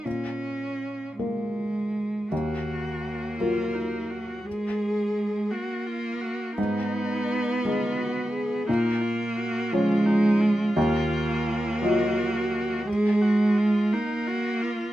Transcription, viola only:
X:1
M:6/8
L:1/8
Q:3/8=57
K:Ebm
V:1 name="Viola"
z6 | G3 F E G | A3 G F G | E3 F G A |
E F G F E F- | F3 G3 | A G F E G F |]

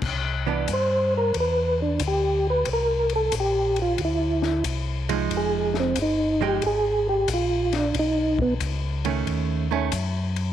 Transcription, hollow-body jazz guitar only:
X:1
M:4/4
L:1/8
Q:"Swing" 1/4=91
K:Flyd
V:1 name="Hollow-body jazz guitar"
z [E,B,D] z6 | z6 z [F,_A,_E]- | [F,_A,_E]2 z [F,A,EG] z4 | z3 [^D,A,^C]2 [D,A,C] z2 |]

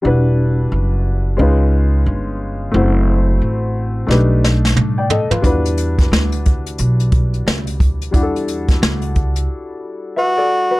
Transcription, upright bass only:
X:1
M:4/4
L:1/16
Q:"Swing 16ths" 1/4=89
K:Edor
V:1 name="Upright bass" clef=bass
E,,,4 F,,,4 C,,4 G,,,4 | F,,,4 A,,,4 B,,,4 A,,3 z | E,,4 D,,4 B,,,4 C,,2 D,,2 | E,,4 C,,4 z8 |]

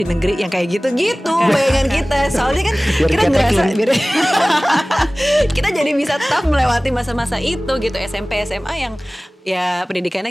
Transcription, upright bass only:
X:1
M:4/4
L:1/16
Q:"Swing 16ths" 1/4=73
K:F#dor
V:1 name="Upright bass" clef=bass
F,,, z6 z E,,,4 C,,3 F,,, | F,,, z8 z F,,, z4 C,, | F,,,12 z4 |]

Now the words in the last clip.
di negeri yang kayak gitu gitu bayangan kita. Soalnya kan Biar kita ngerasa biar kita jadi bisa tough melewati masa-masa itu gitu. SMP SMA yang ya pendidikannya